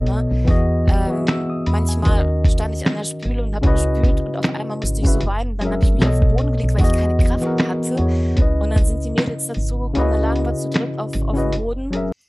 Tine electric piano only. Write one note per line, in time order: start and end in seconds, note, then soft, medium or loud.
0.00 0.43 B2 medium
0.00 0.44 B3 medium
0.00 0.44 A4 medium
0.00 0.45 C#5 medium
0.00 0.46 D#5 medium
0.45 1.04 E3 loud
0.45 1.05 B3 medium
0.45 1.06 F#4 loud
0.49 1.06 G#4 medium
0.49 1.07 D#5 loud
1.07 1.62 E3 medium
1.07 1.63 B3 medium
1.07 1.64 F#4 medium
1.11 1.64 G#4 medium
1.11 1.65 E5 medium
1.28 1.49 E6 medium
1.50 1.66 D#6 medium
1.67 1.87 B5 medium
1.89 2.26 G#5 medium
2.02 3.54 D#3 medium
2.02 3.55 C#4 medium
2.02 3.56 F#4 medium
2.07 3.56 A#4 medium
2.07 3.57 D#5 medium
3.61 4.95 C#3 loud
3.61 4.95 C#4 loud
3.61 4.96 E4 medium
3.61 4.96 F#4 medium
3.67 4.97 B4 loud
3.67 4.97 D#5 loud
5.02 5.21 C#3 medium
5.02 5.21 C#4 medium
5.02 5.22 E4 medium
5.02 5.22 F#4 medium
5.07 5.23 B4 medium
5.07 5.24 E5 loud
5.61 6.00 F#3 medium
5.61 6.01 C#4 medium
5.61 6.02 G#4 medium
5.65 6.03 A#4 medium
5.65 6.03 E5 loud
5.98 6.74 B2 medium
5.98 6.75 B3 medium
5.98 6.76 A4 medium
6.02 6.77 C#5 medium
6.02 6.77 D#5 loud
6.78 7.36 E3 loud
6.78 7.37 B3 loud
6.78 7.38 F#4 loud
6.83 7.39 G#4 medium
6.83 7.40 D#5 loud
7.41 7.94 E3 medium
7.41 7.96 B3 medium
7.41 7.96 F#4 medium
7.45 7.97 G#4 medium
7.45 7.98 A#4 medium
7.95 8.36 E3 medium
7.95 8.37 B3 medium
7.95 8.38 F#4 medium
8.00 8.38 G#4 medium
8.00 8.39 C#5 medium
8.35 9.87 C#3 medium
8.35 9.88 C#4 medium
8.35 9.88 E4 medium
8.40 9.89 B4 medium
8.40 9.90 D#5 medium
9.93 11.26 C#3 loud
9.93 11.27 C#4 loud
9.93 11.28 E4 loud
9.93 11.28 F#4 medium
9.98 11.29 B4 medium
9.98 11.29 D#5 loud
11.33 11.52 C#3 medium
11.33 11.52 C#4 medium
11.33 11.53 E4 medium
11.33 11.54 F#4 medium
11.37 11.54 B4 medium
11.37 11.55 D#5 medium
11.90 12.12 F#3 medium
11.90 12.12 C#4 medium
11.90 12.12 G#4 medium
11.95 12.12 A#4 medium
11.95 12.12 E5 loud